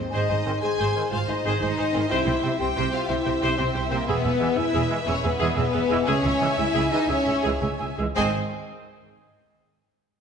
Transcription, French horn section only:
0, 0, Header, 1, 2, 480
1, 0, Start_track
1, 0, Tempo, 330943
1, 180, Time_signature, 12, 3, 24, 8
1, 9297, Tempo, 343643
1, 10737, Tempo, 355661
1, 14467, End_track
2, 0, Start_track
2, 0, Title_t, "French horn section"
2, 0, Program_c, 0, 60
2, 0, Note_on_c, 0, 60, 99
2, 183, Note_off_c, 0, 60, 0
2, 192, Note_on_c, 0, 63, 124
2, 897, Note_on_c, 0, 68, 112
2, 910, Note_off_c, 0, 63, 0
2, 1608, Note_off_c, 0, 68, 0
2, 1620, Note_on_c, 0, 65, 105
2, 1729, Note_off_c, 0, 65, 0
2, 1853, Note_on_c, 0, 63, 102
2, 2307, Note_off_c, 0, 63, 0
2, 2324, Note_on_c, 0, 63, 119
2, 3032, Note_on_c, 0, 64, 117
2, 3036, Note_off_c, 0, 63, 0
2, 3747, Note_off_c, 0, 64, 0
2, 3755, Note_on_c, 0, 67, 102
2, 4232, Note_off_c, 0, 67, 0
2, 4251, Note_on_c, 0, 65, 117
2, 4471, Note_on_c, 0, 64, 108
2, 4485, Note_off_c, 0, 65, 0
2, 5180, Note_off_c, 0, 64, 0
2, 5183, Note_on_c, 0, 60, 127
2, 5666, Note_on_c, 0, 58, 111
2, 5670, Note_off_c, 0, 60, 0
2, 5898, Note_on_c, 0, 59, 126
2, 5908, Note_off_c, 0, 58, 0
2, 6629, Note_off_c, 0, 59, 0
2, 6634, Note_on_c, 0, 64, 127
2, 7147, Note_off_c, 0, 64, 0
2, 7363, Note_on_c, 0, 61, 115
2, 7470, Note_off_c, 0, 61, 0
2, 7623, Note_on_c, 0, 59, 116
2, 8072, Note_off_c, 0, 59, 0
2, 8089, Note_on_c, 0, 59, 127
2, 8799, Note_off_c, 0, 59, 0
2, 8802, Note_on_c, 0, 61, 127
2, 9518, Note_off_c, 0, 61, 0
2, 9528, Note_on_c, 0, 64, 127
2, 9998, Note_on_c, 0, 63, 127
2, 10007, Note_off_c, 0, 64, 0
2, 10240, Note_off_c, 0, 63, 0
2, 10254, Note_on_c, 0, 61, 127
2, 10978, Note_off_c, 0, 61, 0
2, 11705, Note_on_c, 0, 60, 112
2, 11906, Note_off_c, 0, 60, 0
2, 14467, End_track
0, 0, End_of_file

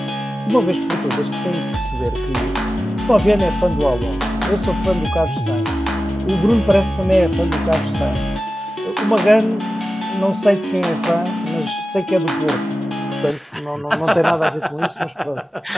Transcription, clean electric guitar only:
0, 0, Header, 1, 2, 480
1, 0, Start_track
1, 0, Key_signature, 3, "minor"
1, 0, Tempo, 413793
1, 95, Time_signature, 4, 2, 24, 8
1, 15434, End_track
2, 0, Start_track
2, 0, Title_t, "Clean electric guitar"
2, 0, Program_c, 0, 27
2, 0, Note_on_c, 0, 49, 74
2, 0, Note_on_c, 0, 56, 85
2, 0, Note_on_c, 0, 61, 81
2, 0, Note_on_c, 0, 73, 85
2, 95, Note_on_c, 0, 80, 99
2, 336, Note_off_c, 0, 61, 0
2, 576, Note_off_c, 0, 56, 0
2, 576, Note_on_c, 0, 64, 93
2, 816, Note_off_c, 0, 49, 0
2, 816, Note_on_c, 0, 61, 85
2, 1055, Note_on_c, 0, 56, 98
2, 1295, Note_off_c, 0, 73, 0
2, 1295, Note_on_c, 0, 49, 75
2, 1521, Note_off_c, 0, 80, 0
2, 1535, Note_on_c, 0, 80, 102
2, 1775, Note_on_c, 0, 73, 87
2, 2010, Note_off_c, 0, 80, 0
2, 2015, Note_off_c, 0, 56, 0
2, 2015, Note_off_c, 0, 73, 0
2, 2015, Note_on_c, 0, 81, 95
2, 2016, Note_off_c, 0, 49, 0
2, 2016, Note_off_c, 0, 61, 0
2, 2016, Note_off_c, 0, 64, 0
2, 2495, Note_on_c, 0, 66, 99
2, 2736, Note_on_c, 0, 61, 76
2, 2975, Note_on_c, 0, 57, 94
2, 3216, Note_on_c, 0, 54, 80
2, 3442, Note_off_c, 0, 81, 0
2, 3456, Note_on_c, 0, 81, 91
2, 3695, Note_on_c, 0, 78, 84
2, 3922, Note_off_c, 0, 81, 0
2, 3935, Note_off_c, 0, 66, 0
2, 3936, Note_on_c, 0, 81, 110
2, 4176, Note_off_c, 0, 61, 0
2, 4415, Note_off_c, 0, 57, 0
2, 4416, Note_on_c, 0, 66, 92
2, 4656, Note_off_c, 0, 54, 0
2, 4656, Note_on_c, 0, 61, 78
2, 4896, Note_on_c, 0, 57, 88
2, 5135, Note_off_c, 0, 78, 0
2, 5136, Note_on_c, 0, 54, 77
2, 5362, Note_off_c, 0, 81, 0
2, 5376, Note_on_c, 0, 81, 98
2, 5615, Note_on_c, 0, 78, 90
2, 5851, Note_off_c, 0, 81, 0
2, 5855, Note_off_c, 0, 57, 0
2, 5855, Note_off_c, 0, 78, 0
2, 5856, Note_off_c, 0, 54, 0
2, 5856, Note_off_c, 0, 61, 0
2, 5856, Note_off_c, 0, 66, 0
2, 5856, Note_on_c, 0, 80, 103
2, 6336, Note_on_c, 0, 64, 97
2, 6576, Note_on_c, 0, 61, 82
2, 6816, Note_on_c, 0, 56, 90
2, 7056, Note_on_c, 0, 49, 73
2, 7283, Note_off_c, 0, 80, 0
2, 7297, Note_on_c, 0, 80, 93
2, 7535, Note_on_c, 0, 73, 89
2, 7762, Note_off_c, 0, 80, 0
2, 7775, Note_off_c, 0, 64, 0
2, 7776, Note_on_c, 0, 80, 102
2, 8016, Note_off_c, 0, 61, 0
2, 8256, Note_off_c, 0, 56, 0
2, 8256, Note_on_c, 0, 64, 95
2, 8496, Note_off_c, 0, 49, 0
2, 8496, Note_on_c, 0, 61, 88
2, 8736, Note_on_c, 0, 56, 96
2, 8976, Note_off_c, 0, 73, 0
2, 8976, Note_on_c, 0, 49, 77
2, 9202, Note_off_c, 0, 80, 0
2, 9216, Note_on_c, 0, 80, 102
2, 9456, Note_on_c, 0, 73, 85
2, 9691, Note_off_c, 0, 80, 0
2, 9696, Note_off_c, 0, 49, 0
2, 9696, Note_off_c, 0, 56, 0
2, 9696, Note_off_c, 0, 61, 0
2, 9696, Note_off_c, 0, 64, 0
2, 9696, Note_off_c, 0, 73, 0
2, 9696, Note_on_c, 0, 81, 99
2, 10176, Note_on_c, 0, 66, 98
2, 10416, Note_on_c, 0, 61, 76
2, 10655, Note_on_c, 0, 57, 93
2, 10896, Note_on_c, 0, 54, 80
2, 11122, Note_off_c, 0, 81, 0
2, 11136, Note_on_c, 0, 81, 92
2, 11376, Note_on_c, 0, 78, 86
2, 11602, Note_off_c, 0, 81, 0
2, 11616, Note_off_c, 0, 66, 0
2, 11616, Note_on_c, 0, 81, 105
2, 11856, Note_off_c, 0, 61, 0
2, 12095, Note_off_c, 0, 57, 0
2, 12095, Note_on_c, 0, 66, 92
2, 12336, Note_off_c, 0, 54, 0
2, 12336, Note_on_c, 0, 61, 81
2, 12576, Note_on_c, 0, 57, 89
2, 12816, Note_off_c, 0, 78, 0
2, 12816, Note_on_c, 0, 54, 79
2, 13041, Note_off_c, 0, 81, 0
2, 13055, Note_on_c, 0, 81, 97
2, 13295, Note_on_c, 0, 78, 87
2, 13531, Note_off_c, 0, 81, 0
2, 13535, Note_off_c, 0, 57, 0
2, 13535, Note_off_c, 0, 66, 0
2, 13535, Note_off_c, 0, 78, 0
2, 13536, Note_off_c, 0, 54, 0
2, 13536, Note_off_c, 0, 61, 0
2, 13536, Note_on_c, 0, 80, 100
2, 14015, Note_on_c, 0, 64, 95
2, 14255, Note_on_c, 0, 61, 84
2, 14495, Note_on_c, 0, 56, 89
2, 14735, Note_on_c, 0, 49, 75
2, 14962, Note_off_c, 0, 80, 0
2, 14976, Note_on_c, 0, 80, 95
2, 15215, Note_on_c, 0, 73, 89
2, 15434, Note_off_c, 0, 49, 0
2, 15434, Note_off_c, 0, 56, 0
2, 15434, Note_off_c, 0, 61, 0
2, 15434, Note_off_c, 0, 64, 0
2, 15434, Note_off_c, 0, 73, 0
2, 15434, Note_off_c, 0, 80, 0
2, 15434, End_track
0, 0, End_of_file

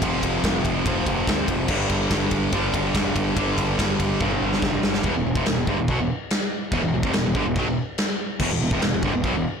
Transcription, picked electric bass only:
0, 0, Header, 1, 2, 480
1, 0, Start_track
1, 0, Tempo, 419287
1, 22, Time_signature, 4, 2, 24, 8
1, 10990, End_track
2, 0, Start_track
2, 0, Title_t, "Picked electric bass"
2, 0, Program_c, 0, 34
2, 19, Note_on_c, 0, 29, 91
2, 199, Note_off_c, 0, 29, 0
2, 257, Note_on_c, 0, 29, 91
2, 437, Note_off_c, 0, 29, 0
2, 501, Note_on_c, 0, 29, 91
2, 680, Note_off_c, 0, 29, 0
2, 739, Note_on_c, 0, 29, 84
2, 918, Note_off_c, 0, 29, 0
2, 978, Note_on_c, 0, 29, 100
2, 1158, Note_off_c, 0, 29, 0
2, 1221, Note_on_c, 0, 29, 104
2, 1399, Note_off_c, 0, 29, 0
2, 1461, Note_on_c, 0, 38, 96
2, 1639, Note_off_c, 0, 38, 0
2, 1694, Note_on_c, 0, 29, 100
2, 1875, Note_off_c, 0, 29, 0
2, 1930, Note_on_c, 0, 31, 95
2, 2112, Note_off_c, 0, 31, 0
2, 2175, Note_on_c, 0, 31, 83
2, 2355, Note_off_c, 0, 31, 0
2, 2410, Note_on_c, 0, 31, 90
2, 2592, Note_off_c, 0, 31, 0
2, 2648, Note_on_c, 0, 31, 90
2, 2830, Note_off_c, 0, 31, 0
2, 2893, Note_on_c, 0, 31, 94
2, 3073, Note_off_c, 0, 31, 0
2, 3136, Note_on_c, 0, 31, 103
2, 3315, Note_off_c, 0, 31, 0
2, 3370, Note_on_c, 0, 29, 98
2, 3552, Note_off_c, 0, 29, 0
2, 3614, Note_on_c, 0, 31, 104
2, 3794, Note_off_c, 0, 31, 0
2, 3851, Note_on_c, 0, 31, 97
2, 4032, Note_off_c, 0, 31, 0
2, 4098, Note_on_c, 0, 31, 87
2, 4276, Note_off_c, 0, 31, 0
2, 4336, Note_on_c, 0, 31, 86
2, 4515, Note_off_c, 0, 31, 0
2, 4577, Note_on_c, 0, 31, 94
2, 4755, Note_off_c, 0, 31, 0
2, 4817, Note_on_c, 0, 31, 91
2, 4996, Note_off_c, 0, 31, 0
2, 5056, Note_on_c, 0, 31, 101
2, 5235, Note_off_c, 0, 31, 0
2, 5295, Note_on_c, 0, 29, 95
2, 5474, Note_off_c, 0, 29, 0
2, 5530, Note_on_c, 0, 31, 89
2, 5711, Note_off_c, 0, 31, 0
2, 5768, Note_on_c, 0, 28, 91
2, 5882, Note_off_c, 0, 28, 0
2, 5897, Note_on_c, 0, 28, 77
2, 6003, Note_off_c, 0, 28, 0
2, 6009, Note_on_c, 0, 28, 73
2, 6118, Note_off_c, 0, 28, 0
2, 6125, Note_on_c, 0, 29, 99
2, 6241, Note_off_c, 0, 29, 0
2, 6256, Note_on_c, 0, 28, 78
2, 6367, Note_off_c, 0, 28, 0
2, 6377, Note_on_c, 0, 28, 80
2, 6487, Note_off_c, 0, 28, 0
2, 6492, Note_on_c, 0, 31, 91
2, 6605, Note_off_c, 0, 31, 0
2, 6619, Note_on_c, 0, 28, 71
2, 6728, Note_off_c, 0, 28, 0
2, 6734, Note_on_c, 0, 35, 107
2, 6846, Note_off_c, 0, 35, 0
2, 6852, Note_on_c, 0, 28, 78
2, 6965, Note_off_c, 0, 28, 0
2, 7692, Note_on_c, 0, 28, 92
2, 7805, Note_off_c, 0, 28, 0
2, 7811, Note_on_c, 0, 28, 85
2, 7925, Note_off_c, 0, 28, 0
2, 7945, Note_on_c, 0, 28, 84
2, 8045, Note_off_c, 0, 28, 0
2, 8176, Note_on_c, 0, 28, 81
2, 8287, Note_off_c, 0, 28, 0
2, 8299, Note_on_c, 0, 28, 90
2, 8409, Note_off_c, 0, 28, 0
2, 8417, Note_on_c, 0, 31, 91
2, 8528, Note_off_c, 0, 31, 0
2, 8536, Note_on_c, 0, 28, 77
2, 8647, Note_off_c, 0, 28, 0
2, 8656, Note_on_c, 0, 35, 103
2, 8767, Note_off_c, 0, 35, 0
2, 8778, Note_on_c, 0, 28, 80
2, 8889, Note_off_c, 0, 28, 0
2, 9615, Note_on_c, 0, 28, 90
2, 9728, Note_off_c, 0, 28, 0
2, 9737, Note_on_c, 0, 28, 81
2, 9849, Note_off_c, 0, 28, 0
2, 9855, Note_on_c, 0, 28, 87
2, 9961, Note_off_c, 0, 28, 0
2, 9968, Note_on_c, 0, 29, 102
2, 10084, Note_off_c, 0, 29, 0
2, 10106, Note_on_c, 0, 28, 80
2, 10214, Note_off_c, 0, 28, 0
2, 10231, Note_on_c, 0, 28, 83
2, 10330, Note_off_c, 0, 28, 0
2, 10337, Note_on_c, 0, 31, 93
2, 10449, Note_off_c, 0, 31, 0
2, 10459, Note_on_c, 0, 28, 81
2, 10568, Note_off_c, 0, 28, 0
2, 10575, Note_on_c, 0, 35, 110
2, 10686, Note_off_c, 0, 35, 0
2, 10693, Note_on_c, 0, 28, 86
2, 10808, Note_off_c, 0, 28, 0
2, 10990, End_track
0, 0, End_of_file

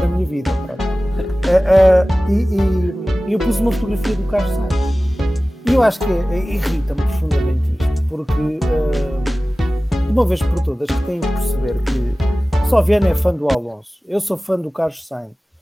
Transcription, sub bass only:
0, 0, Header, 1, 2, 480
1, 0, Start_track
1, 0, Tempo, 652174
1, 1541, Time_signature, 4, 2, 24, 8
1, 9971, End_track
2, 0, Start_track
2, 0, Title_t, "Sub bass"
2, 0, Program_c, 0, 38
2, 0, Note_on_c, 0, 37, 93
2, 187, Note_off_c, 0, 37, 0
2, 339, Note_on_c, 0, 37, 91
2, 443, Note_off_c, 0, 37, 0
2, 580, Note_on_c, 0, 30, 116
2, 890, Note_off_c, 0, 30, 0
2, 940, Note_on_c, 0, 32, 94
2, 1250, Note_off_c, 0, 32, 0
2, 1299, Note_on_c, 0, 37, 88
2, 1506, Note_off_c, 0, 37, 0
2, 1541, Note_on_c, 0, 38, 110
2, 1850, Note_off_c, 0, 38, 0
2, 1903, Note_on_c, 0, 38, 96
2, 2108, Note_off_c, 0, 38, 0
2, 2260, Note_on_c, 0, 33, 91
2, 2363, Note_off_c, 0, 33, 0
2, 2501, Note_on_c, 0, 30, 112
2, 2810, Note_off_c, 0, 30, 0
2, 2861, Note_on_c, 0, 30, 84
2, 3170, Note_off_c, 0, 30, 0
2, 3220, Note_on_c, 0, 32, 92
2, 3426, Note_off_c, 0, 32, 0
2, 3462, Note_on_c, 0, 37, 108
2, 3770, Note_off_c, 0, 37, 0
2, 3823, Note_on_c, 0, 37, 92
2, 4028, Note_off_c, 0, 37, 0
2, 4180, Note_on_c, 0, 37, 85
2, 4284, Note_off_c, 0, 37, 0
2, 4422, Note_on_c, 0, 30, 115
2, 4731, Note_off_c, 0, 30, 0
2, 4782, Note_on_c, 0, 32, 90
2, 5091, Note_off_c, 0, 32, 0
2, 5139, Note_on_c, 0, 37, 90
2, 5346, Note_off_c, 0, 37, 0
2, 5381, Note_on_c, 0, 38, 109
2, 5690, Note_off_c, 0, 38, 0
2, 5742, Note_on_c, 0, 38, 98
2, 5948, Note_off_c, 0, 38, 0
2, 6100, Note_on_c, 0, 33, 94
2, 6204, Note_off_c, 0, 33, 0
2, 6342, Note_on_c, 0, 30, 113
2, 6651, Note_off_c, 0, 30, 0
2, 6702, Note_on_c, 0, 30, 87
2, 7011, Note_off_c, 0, 30, 0
2, 7059, Note_on_c, 0, 32, 86
2, 7266, Note_off_c, 0, 32, 0
2, 7301, Note_on_c, 0, 37, 109
2, 7610, Note_off_c, 0, 37, 0
2, 7662, Note_on_c, 0, 37, 94
2, 7867, Note_off_c, 0, 37, 0
2, 8019, Note_on_c, 0, 37, 88
2, 8123, Note_off_c, 0, 37, 0
2, 8262, Note_on_c, 0, 30, 119
2, 8570, Note_off_c, 0, 30, 0
2, 8622, Note_on_c, 0, 32, 93
2, 8930, Note_off_c, 0, 32, 0
2, 8978, Note_on_c, 0, 37, 86
2, 9185, Note_off_c, 0, 37, 0
2, 9220, Note_on_c, 0, 38, 113
2, 9530, Note_off_c, 0, 38, 0
2, 9582, Note_on_c, 0, 38, 96
2, 9787, Note_off_c, 0, 38, 0
2, 9939, Note_on_c, 0, 33, 93
2, 9971, Note_off_c, 0, 33, 0
2, 9971, End_track
0, 0, End_of_file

